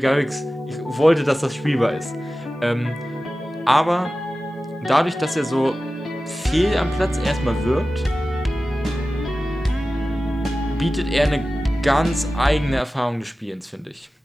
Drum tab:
CC |--------|--------|x-------|--------|
HH |--------|--------|--x-x-x-|x-x-x-x-|
SD |--------|--------|--o---o-|--o---o-|
BD |--------|--------|o---oo--|o---oo-o|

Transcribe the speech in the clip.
Garrix wollte, dass das spielbar ist. Ähm, aber dadurch, dass er so fehl am Platz erstmal wirkt, bietet er eine ganz eigene Erfahrung des Spielens, finde ich.